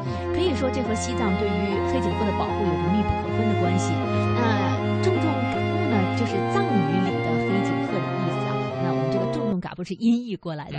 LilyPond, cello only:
\new Staff \with { instrumentName = "Cello" } { \clef bass \time 4/4 \key f \minor \tempo 4 = 77 f,4 f,4 f,4 f,4 | aes,4 aes,4 aes,4 aes,4 | bes,4 bes,4 c4 c4 | }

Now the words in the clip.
嗯，可以说这和西藏对于黑颈鹤的保护有着密不可分的关系。没错。那重重嘎布呢，就是藏语里的黑颈鹤的意思啊。那我们这个重重嘎布是音译过来的。